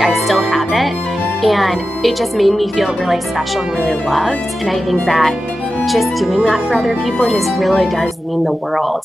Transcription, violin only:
0, 0, Header, 1, 2, 480
1, 0, Start_track
1, 0, Tempo, 508044
1, 638, Time_signature, 2, 2, 24, 8
1, 3535, Tempo, 494234
1, 7779, End_track
2, 0, Start_track
2, 0, Title_t, "Violin"
2, 0, Program_c, 0, 40
2, 58, Note_on_c, 0, 83, 123
2, 168, Note_on_c, 0, 84, 127
2, 182, Note_off_c, 0, 83, 0
2, 401, Note_off_c, 0, 84, 0
2, 647, Note_on_c, 0, 86, 110
2, 723, Note_off_c, 0, 86, 0
2, 872, Note_on_c, 0, 84, 110
2, 998, Note_on_c, 0, 83, 109
2, 1012, Note_off_c, 0, 84, 0
2, 1108, Note_off_c, 0, 83, 0
2, 1114, Note_on_c, 0, 81, 120
2, 1352, Note_off_c, 0, 81, 0
2, 1356, Note_on_c, 0, 79, 95
2, 1405, Note_off_c, 0, 79, 0
2, 1481, Note_on_c, 0, 83, 105
2, 1598, Note_off_c, 0, 83, 0
2, 1604, Note_on_c, 0, 84, 97
2, 2326, Note_off_c, 0, 84, 0
2, 2579, Note_on_c, 0, 76, 99
2, 2627, Note_off_c, 0, 76, 0
2, 2694, Note_on_c, 0, 74, 97
2, 2743, Note_off_c, 0, 74, 0
2, 2808, Note_on_c, 0, 72, 93
2, 2884, Note_off_c, 0, 72, 0
2, 3057, Note_on_c, 0, 76, 95
2, 3132, Note_off_c, 0, 76, 0
2, 3294, Note_on_c, 0, 79, 101
2, 3369, Note_off_c, 0, 79, 0
2, 3531, Note_on_c, 0, 77, 99
2, 3776, Note_on_c, 0, 76, 98
2, 3790, Note_off_c, 0, 77, 0
2, 4012, Note_off_c, 0, 76, 0
2, 4018, Note_on_c, 0, 76, 109
2, 4256, Note_on_c, 0, 77, 95
2, 4271, Note_off_c, 0, 76, 0
2, 4375, Note_off_c, 0, 77, 0
2, 4380, Note_on_c, 0, 76, 100
2, 4428, Note_off_c, 0, 76, 0
2, 4497, Note_on_c, 0, 74, 94
2, 4574, Note_off_c, 0, 74, 0
2, 4731, Note_on_c, 0, 77, 106
2, 4848, Note_off_c, 0, 77, 0
2, 4853, Note_on_c, 0, 74, 101
2, 4903, Note_off_c, 0, 74, 0
2, 4988, Note_on_c, 0, 77, 109
2, 5066, Note_off_c, 0, 77, 0
2, 5223, Note_on_c, 0, 77, 108
2, 5272, Note_off_c, 0, 77, 0
2, 5346, Note_on_c, 0, 79, 106
2, 5461, Note_off_c, 0, 79, 0
2, 5467, Note_on_c, 0, 80, 107
2, 5703, Note_on_c, 0, 81, 115
2, 5718, Note_off_c, 0, 80, 0
2, 5824, Note_off_c, 0, 81, 0
2, 5832, Note_on_c, 0, 83, 100
2, 5878, Note_off_c, 0, 83, 0
2, 6180, Note_on_c, 0, 81, 107
2, 6228, Note_off_c, 0, 81, 0
2, 6306, Note_on_c, 0, 80, 86
2, 6420, Note_off_c, 0, 80, 0
2, 6427, Note_on_c, 0, 79, 103
2, 6505, Note_off_c, 0, 79, 0
2, 6664, Note_on_c, 0, 81, 106
2, 6772, Note_off_c, 0, 81, 0
2, 6778, Note_on_c, 0, 83, 110
2, 6900, Note_on_c, 0, 84, 122
2, 6914, Note_off_c, 0, 83, 0
2, 7138, Note_off_c, 0, 84, 0
2, 7153, Note_on_c, 0, 79, 109
2, 7230, Note_off_c, 0, 79, 0
2, 7382, Note_on_c, 0, 81, 102
2, 7614, Note_off_c, 0, 81, 0
2, 7622, Note_on_c, 0, 83, 104
2, 7731, Note_off_c, 0, 83, 0
2, 7737, Note_on_c, 0, 84, 102
2, 7779, Note_off_c, 0, 84, 0
2, 7779, End_track
0, 0, End_of_file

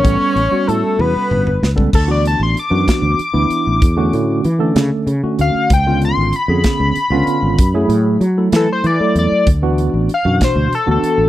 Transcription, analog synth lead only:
0, 0, Header, 1, 2, 480
1, 0, Start_track
1, 0, Tempo, 628272
1, 34, Time_signature, 6, 3, 24, 8
1, 8620, End_track
2, 0, Start_track
2, 0, Title_t, "Analog synth lead"
2, 0, Program_c, 0, 81
2, 0, Note_on_c, 0, 73, 102
2, 515, Note_on_c, 0, 69, 83
2, 526, Note_off_c, 0, 73, 0
2, 766, Note_on_c, 0, 71, 81
2, 778, Note_off_c, 0, 69, 0
2, 1302, Note_off_c, 0, 71, 0
2, 1487, Note_on_c, 0, 69, 81
2, 1594, Note_off_c, 0, 69, 0
2, 1614, Note_on_c, 0, 74, 74
2, 1718, Note_off_c, 0, 74, 0
2, 1737, Note_on_c, 0, 81, 68
2, 1840, Note_off_c, 0, 81, 0
2, 1856, Note_on_c, 0, 84, 68
2, 1959, Note_off_c, 0, 84, 0
2, 1982, Note_on_c, 0, 86, 74
2, 2203, Note_off_c, 0, 86, 0
2, 2215, Note_on_c, 0, 86, 90
2, 3617, Note_off_c, 0, 86, 0
2, 4134, Note_on_c, 0, 77, 86
2, 4359, Note_off_c, 0, 77, 0
2, 4381, Note_on_c, 0, 79, 88
2, 4603, Note_off_c, 0, 79, 0
2, 4621, Note_on_c, 0, 84, 80
2, 4843, Note_off_c, 0, 84, 0
2, 4859, Note_on_c, 0, 83, 89
2, 6257, Note_off_c, 0, 83, 0
2, 6541, Note_on_c, 0, 69, 76
2, 6641, Note_off_c, 0, 69, 0
2, 6666, Note_on_c, 0, 72, 90
2, 6764, Note_off_c, 0, 72, 0
2, 6773, Note_on_c, 0, 74, 81
2, 6997, Note_off_c, 0, 74, 0
2, 7019, Note_on_c, 0, 74, 90
2, 7240, Note_off_c, 0, 74, 0
2, 7747, Note_on_c, 0, 77, 82
2, 7964, Note_off_c, 0, 77, 0
2, 7977, Note_on_c, 0, 72, 82
2, 8198, Note_off_c, 0, 72, 0
2, 8212, Note_on_c, 0, 69, 82
2, 8315, Note_off_c, 0, 69, 0
2, 8336, Note_on_c, 0, 69, 92
2, 8620, Note_off_c, 0, 69, 0
2, 8620, End_track
0, 0, End_of_file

